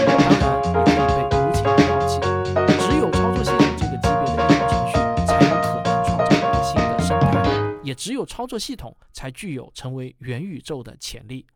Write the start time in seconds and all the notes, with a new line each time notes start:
Already playing: A#2 C#5
0.06 C#4 F4 A#4 C#5, snare
0.18 C2, snare
0.30 snare
0.40 C#2 F4 G#4 C#5, kick, closed hi-hat
0.63 F2, closed hi-hat
0.74 F4 G#4 A#4
0.86 D#2, snare, closed hi-hat
0.96 F4 G#4 C#5, snare
1.08 C#2, kick, closed hi-hat
1.31 C#3 F4 G#4 B4, kick, closed hi-hat
1.54 G#1, kick, closed hi-hat
1.65 F4 G#4 C#5, snare
1.78 F1, snare, closed hi-hat
1.87 F4 G#4 C#5
2.00 F1, closed hi-hat
2.22 F#1 F#4 A#4 C#5, closed hi-hat
2.45 F#1, closed hi-hat
2.56 F#4 A#4 D#5
2.68 snare, closed hi-hat
2.78 F#4 A#4 C#5, snare
2.90 A#1, kick, closed hi-hat
3.12 F#2 F#4 A#4 C#5, kick, closed hi-hat
3.36 C#2, kick, closed hi-hat
3.46 F#4 A#4 C#5, snare
3.58 D#2 A#5, snare, closed hi-hat
3.81 A1 F#5, kick, closed hi-hat
4.03 A#1 F4 A#4 C#5, kick, closed hi-hat
4.26 D#2, closed hi-hat
4.37 F4 A#4 C#5, snare
4.49 C#2, snare, closed hi-hat
4.59 F4 A#4 C#5
4.72 A#1, kick, closed hi-hat
4.94 A#2 F4 A#4 D#5, kick, closed hi-hat
5.17 F2, kick, closed hi-hat
5.28 F4 A#4 D#5, snare
5.40 A#1, snare, closed hi-hat
5.51 F4 A#4 D#5
5.62 A1, closed hi-hat
5.84 A#1 F4 A#4 C#5, closed hi-hat
6.07 A#1, kick, closed hi-hat
6.18 F4 A#4 D#5
6.30 snare, closed hi-hat
6.41 F4 A#4 C#5
6.53 C#2, kick, closed hi-hat
6.76 A#2 F4 A#4 D#5, kick, snare
6.99 F2 F5, high tom
7.10 F4 A#4 C#5
7.21 F#2 G#5, mid tom
7.32 F4 A#4 C#5, mid tom
7.44 G#1 D#4 G#4 B4, kick, crash